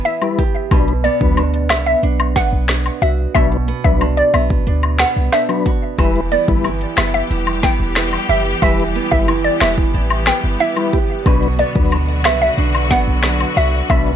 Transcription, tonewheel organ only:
0.22 G3 E4 B4
0.71 F#3 D4 B4
1.21 F#3 D4 B4
3.35 F#3 D4 B4
3.85 F#3 D4 B4
5.49 F#3 D4 B4
5.98 G3 E4 B4
6.48 G3 E4 B4
8.62 G3 E4 B4
9.11 G3 E4 B4
10.76 G3 E4 B4
11.26 F#3 D4 B4
11.75 F#3 D4 B4
13.90 F#3 D4 B4

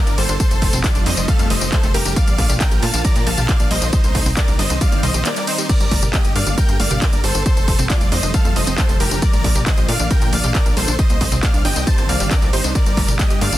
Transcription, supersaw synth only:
Already playing: A#4 D5
0.18 A4 C5
0.40 A4 C5
0.84 F4 D5
1.06 C5 D#5
1.28 A4 F5
1.50 C5 D#5
1.72 A4 C5
1.94 G4 A#4
2.16 D5 F5
2.61 A#4 G5
2.83 F5 A5
3.05 D5 A#5
3.27 F5 A5
3.49 D5 F5
3.71 C5 D#5
3.93 D#4 C5
4.37 A#4 D5
4.59 C5 D#5
4.81 D5 F5
5.03 C5 D#5
5.25 A#4 D5
5.47 D#4 C5
5.70 A#4 D5
6.14 G4 D#5
6.36 D5 F5
6.58 A#4 G5
6.80 D5 F5
7.02 A#4 D5
7.24 A4 C5
7.46 A4 C5
7.90 F4 D5
8.12 C5 D#5
8.34 A4 F5
8.56 C5 D#5
8.78 A4 C5
9.00 G4 A#4
9.22 A#4 D5
9.67 C5 D#5
9.89 D5 F5
10.11 A#4 G5
10.33 D5 F5
10.55 A#4 D5
10.77 A4 C5
10.99 C5 D#5
11.43 D5 F5
11.65 D#5 G5
11.87 C5 A5
12.09 D5 F5
12.31 A#4 D5
12.53 D#4 C5
12.75 A#4 D5
13.19 G4 D#5
13.41 D5 F5

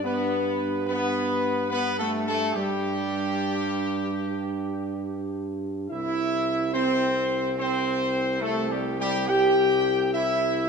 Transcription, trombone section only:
0.04 B3
0.88 B3
1.72 B3
1.99 A3
2.27 A3
2.55 G3
5.91 E4
6.75 C4
7.59 C4
8.41 A3
8.69 G3
9.00 G3
9.29 G4
10.14 E4

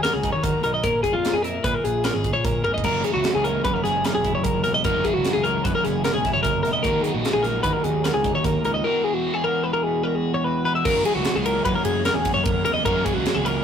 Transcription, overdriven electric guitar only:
2.84 F#2 C#3 E3 A#3 E4
4.85 F#2 C#3 E3 A#3 E4
6.84 D#3 F#3 A#3 D#4
8.84 E3 G#3 B3 E4
10.84 F#2 C#3 E3 A#3 E4 F#4
12.85 F#2 C#3 E3 A#3 E4 F#4

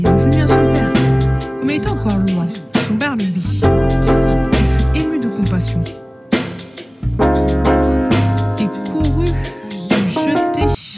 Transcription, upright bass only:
0.05 F1
0.94 C2
1.84 A1
3.45 G1
3.63 F1
4.53 C2
5.42 A1
7.03 A#1
7.21 C#2
8.10 G#1
9.00 F1
10.61 F1

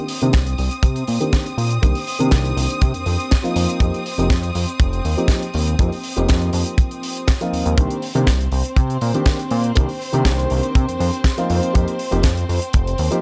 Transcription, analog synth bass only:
0.22 C3
0.34 C2
0.59 C2
0.83 C3
1.08 A#2
1.58 A#2
1.83 C2
2.20 C3
2.32 C2
2.57 C2
2.82 C3
2.95 F2
3.06 F2
3.56 F2
3.80 F2
4.18 F1
4.30 F2
4.55 F2
4.80 F1
5.05 D#2
5.54 D#2
5.79 F2
6.17 F1
6.30 F2
6.53 F2
7.53 D#2
7.66 D#2
7.78 C2
8.15 C3
8.27 C2
8.52 C2
8.77 C3
9.02 A#2
9.51 A#2
9.77 C2
10.14 C3
10.25 C2
10.51 C2
10.75 C3
10.89 F2
11.00 F2
11.50 F2
11.75 F2
12.12 F1
12.24 F2
12.49 F2
12.74 F1
12.99 D#2

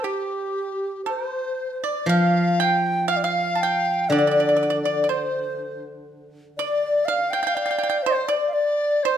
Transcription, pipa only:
0.04 G4
1.06 A4
1.29 C5
1.84 D5
2.09 F5
2.60 G5
3.08 F5
3.24 F5
3.55 A5
3.63 G5
4.12 D5
4.18 D5
4.27 D5
4.31 D5
4.40 D5
4.49 D5
4.56 D5
4.63 D5
4.70 D5
4.85 D5
5.04 D5
5.09 C5
6.59 D5
7.08 F5
7.33 G5
7.43 G5
7.47 G5
7.57 G5
7.66 G5
7.71 G5
7.78 G5
7.83 G5
7.90 G5
8.06 C5
8.28 D5
9.05 C5

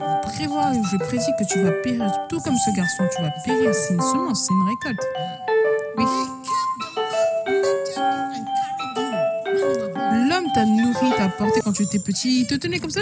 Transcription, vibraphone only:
0.00 G5
0.51 G5
1.17 E5
1.51 G4
2.00 G5
2.50 G5
3.16 F#5
3.49 A4
3.99 C6
4.48 C6
5.15 F#5
5.48 A4
5.97 C6
6.48 C6
6.96 F#5
7.13 E5
7.46 G4
7.96 G5
8.47 G5
8.96 F#5
9.12 E5
9.45 G4
9.95 G5
10.45 G5
10.95 A5
11.11 F#5
11.44 A4

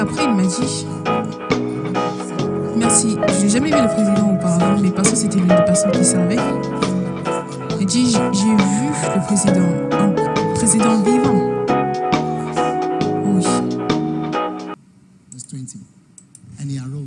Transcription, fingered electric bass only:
Already playing: D#2
0.62 G#1
1.08 A1
1.51 B1
2.40 F#1
2.85 A1
3.29 C#2
4.17 F#1
4.62 G#1
5.05 A1
5.94 B1
6.38 C#2
6.83 F#1
7.71 A1
8.15 B1
8.59 C#2
9.48 C#2
9.93 D#2
10.36 G#1
11.25 B1
11.69 C#2
12.13 D#2
13.02 G#1
13.46 B1
13.90 D#2

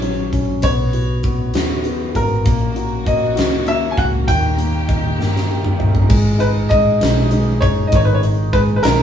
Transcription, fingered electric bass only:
Already playing: A#1
0.33 A#1
0.63 B1
1.55 D#2
2.15 G#1
2.46 A#1
3.37 C#2
3.98 C#2
4.28 D#2
5.19 G2
5.81 G1
6.10 G#1
7.01 B1
7.62 F#1
7.93 G#1
8.83 B1

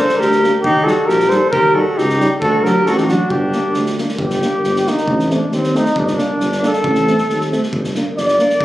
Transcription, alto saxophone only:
Already playing: A4
0.20 G4
0.65 D#4
0.86 F#4
1.08 G4
1.31 A4
1.53 G4
1.75 F#4
1.98 D#4
2.43 F#4
2.65 G4
2.87 F#4
2.99 D#4
3.11 D4
3.32 D4

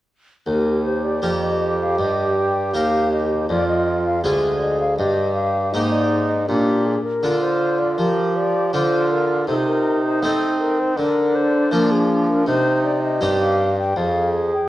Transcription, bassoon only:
0.47 D#2
1.23 F2
1.99 G2
2.75 D#2
3.49 F2
4.24 D2
4.99 G2
5.74 G#2
6.48 A#2
7.23 D3
7.99 F3
8.73 D3
9.48 C3
10.23 C4
10.98 D3
11.72 F3
12.47 C3
13.22 G2
13.96 F2

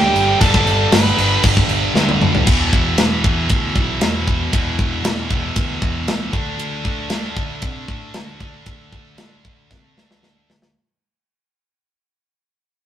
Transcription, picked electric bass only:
0.14 G1
0.40 G1
0.66 G1
0.92 G1
1.17 G1
1.44 G1
1.68 G1
1.94 D2
2.20 D2
2.47 E1
2.73 E1
2.98 E1
3.24 E2
3.49 D2
3.75 B1
4.00 E1
4.53 E1
4.79 E1
5.03 E1
5.56 D2
5.82 E1
6.07 C#2
6.33 D2
6.58 D2
6.85 D2
7.10 D2
7.37 D3
7.62 C3
7.88 A2
8.15 D2
8.66 D2
8.92 D2
9.19 D2
9.71 C3
9.97 D2
10.23 D2
10.48 D2

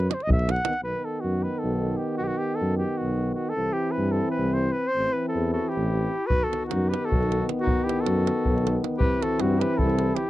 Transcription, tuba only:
0.27 B1
0.82 B1
1.24 F#2
1.64 B1
2.20 B1
2.61 F#2
3.02 B1
3.57 C2
3.98 G2
4.38 C2
4.95 A1
5.35 E2
5.76 A1
6.31 B1
6.72 F#2
7.12 B1
7.66 B1
8.07 F#2
8.47 B1
9.01 C2
9.40 G2
9.81 C2

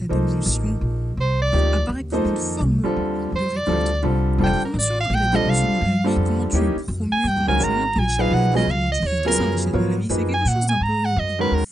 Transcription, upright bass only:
0.10 C2
0.46 A1
0.81 A#1
1.17 C2
1.53 D2
1.89 D#2
2.25 F2
2.60 C2
2.84 muted upright bass stroke
2.97 D#2
3.32 F2
3.67 D2
4.03 C2
4.38 F1
4.74 A1
5.10 A#1
5.46 C2
5.69 muted upright bass stroke
5.81 G2
6.16 F2
6.52 D#2
6.76 muted upright bass stroke
6.88 F#2
7.11 muted upright bass stroke
7.24 G2
7.36 D#2
7.48 C#2
7.61 G#1
7.96 A#1
8.31 B1
8.67 C#2
9.02 D#2
9.38 F#2
9.74 G#2
10.09 F#2
10.45 A#2
10.81 G#2
11.16 F#2
11.51 D#2

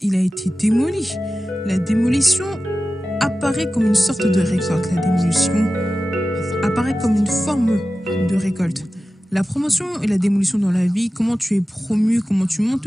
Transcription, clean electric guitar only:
0.71 G#4
1.10 E5
1.49 B4
1.87 A4
2.65 G#4
3.04 E5
3.43 B4
3.81 A4
4.20 B4
4.59 A4
4.97 F#5
5.36 C#5
5.75 B4
6.13 B4
6.52 A4
6.90 F#5
7.28 C#5
7.67 B4
8.06 B4

